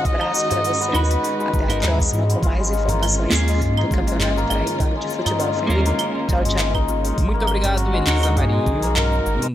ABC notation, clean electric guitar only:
X:1
M:4/4
L:1/16
Q:"Swing 16ths" 1/4=101
K:G#dor
V:1 name="Clean electric guitar"
[DFA]6 [DFb]4- [DFb] [B,DFA] z4 | z6 [A,CEG]8- [A,CEG]2- | [A,CEG]6 [A,CEA]8- [A,CEA]2 | z6 [DFA]8- [DFA]2 |]